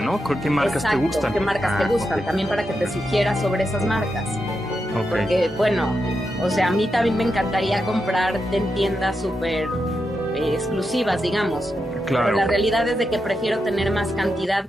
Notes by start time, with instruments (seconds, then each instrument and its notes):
Already playing: double bass section G1, cello section G2, harp C3 D#4 C5, french horn section G3 D#4, clarinet G5
0.00 harp G3, violin section C6
0.21 double bass section F1, cello section F2, harp F2, french horn section G#3, clarinet F5, violin section A#5
0.43 bassoon D#3, viola section C4 F4, violin section G#4 D#5, harp G#4, flute section G#5
0.65 bassoon D#3, viola section C4 F4, harp F4, violin section G#4 D#5 G#5, flute section G#5
0.88 double bass section C2, cello section C2, harp G#4, clarinet G#5, violin section C6
1.10 bassoon D#3, viola section C4 F4, harp F4, violin section G#4 D#5, flute section G#5
1.33 harp C3, bassoon D#3, viola section C4 F4, violin section G#4 D#5, flute section G#5
1.54 double bass section G1, cello section G2, harp G2, french horn section F4, clarinet G5, violin section B5
1.77 bassoon F3, viola section G3 F4, violin section G#4 D5, harp G#4, flute section G#5
1.99 bassoon F3, viola section G3 F4, harp F4, violin section G#4 D5 D#6, flute section G#5
2.22 double bass section D2, cello section D2, harp G#4, clarinet D5, violin section G6
2.45 bassoon F3, viola section G3 F4, harp F4, violin section G#4 D5, flute section G#5
2.58 violin section F6
2.67 harp D3, bassoon F3, viola section G3 F4, violin section G#4 D5 D#6, flute section G#5
2.89 double bass section C2, harp C3, cello section C3, french horn section G3 D#4, clarinet F5, violin section D6
3.11 bassoon D#3, viola section G3 D#4, harp G4, violin section G4 C5, flute section G5
3.33 bassoon D#3, viola section G3 D#4, harp D#4, violin section G4 C5 C6, flute section G5
3.57 double bass section G1, cello section G2, harp G4, clarinet D#5, violin section D#6
3.78 bassoon D#3, viola section G3 D#4, harp D#4, violin section G4 C5, clarinet F5, flute section G5
4.02 bassoon D#3, harp G3, viola section G3 D#4, violin section G4 C5, flute section G5, clarinet G5
4.24 double bass section A1, harp A2, cello section A2, french horn section A3 F#4, clarinet F#5, violin section C6
4.46 viola section F#3 F#4, bassoon F#3, harp F#4, violin section A4 C5, flute section A5
4.69 viola section F#3 F#4, bassoon F#3, harp C4, violin section A4 C5 F#6, flute section A5
4.92 double bass section A1, cello section A2, harp F#4, clarinet E5, violin section A6
5.13 viola section F#3 F#4, bassoon F#3, harp C4, violin section A4 C5, flute section A5
5.26 violin section G6
5.36 viola section F#3 F#4, bassoon F#3, harp A3, violin section A4 C5 F#6, flute section A5
5.59 double bass section B1, cello section B2, harp B2, french horn section D#4, clarinet D#5, violin section B5
5.81 bassoon D#3, viola section F#3 F#4, harp F#4, violin section A4 D#5, flute section A5
6.04 bassoon D#3, viola section F#3 F#4, harp D#4, violin section A4 D#5 D#6, flute section A5
6.26 double bass section F#1, cello section F#2, harp F#4, clarinet D#5, violin section F#6
6.50 bassoon D#3, viola section F#3 F#4, harp D#4, violin section A4 D#5, flute section A5
6.62 violin section E6
6.71 bassoon D#3, viola section F#3 F#4, harp F#3, violin section A4 D#5 D#6, flute section A5
6.94 double bass section E1, harp E2, cello section E2, french horn section G3 B3, viola section G3 E4, violin section G4 B4 G5, clarinet E5
7.18 bassoon E3, harp G3, flute section B5
7.40 bassoon E3, harp B3 E4, violin section B5, flute section B5
7.63 double bass section A1, harp A2, cello section A2, viola section F#3 F#4, french horn section F#3 C4, violin section A4 C5 D6, clarinet F#5
7.87 bassoon F#3, harp F#3, flute section C6
8.10 bassoon F#3, harp C4 F#4, violin section C6, flute section C6
8.33 double bass section B1, harp B2, cello section B2, french horn section D#3 B3, viola section F#3 D#4, violin section F#4 B4 B5, clarinet D#5
8.57 bassoon D#3, harp F#4, flute section B5
8.80 bassoon D#3, harp D#4, flute section B5
9.03 harp F#4, flute section C6
9.26 bassoon D#3, harp D#4, flute section B5
9.49 bassoon D#3, harp F#3, flute section D#6
9.72 double bass section E1, cello section E2, harp E3, bassoon B3, viola section G4
9.96 harp B3
10.07 bassoon C4
10.18 bassoon B3, violin section E4 B4 G5, harp G4
10.41 double bass section B1, cello section B2, bassoon A3, harp B4
10.64 harp G4
10.75 bassoon G3
10.86 bassoon A3, harp B3, violin section E4 B4 G5
11.09 double bass section E1, cello section E2, harp E3, bassoon G#3, viola section E4
11.32 harp C#4
11.54 bassoon F#3, violin section F#4 A#4 F#5, harp A#4
11.77 double bass section E1, cello section E2, bassoon E3, viola section C#4, harp C#5
12.00 harp A#4
12.21 harp C#4, violin section F#4 A#4 F#5
12.45 cello section D#2, double bass section D#2, harp D#3, bassoon B3, viola section D#4
12.68 harp B3
12.79 bassoon C4
12.89 bassoon B3, violin section A4 B4 F#5, harp A4
13.12 double bass section D#2, cello section D#2, bassoon A3, viola section F#4, harp B4
13.35 harp A4
13.47 bassoon G3
13.56 bassoon A3, harp B3, violin section A4 B4 F#5
13.79 double bass section E1, cello section E2, harp E3, bassoon G3, viola section E4
14.01 harp B3
14.23 bassoon F#3, violin section G4 B4 E5, harp G4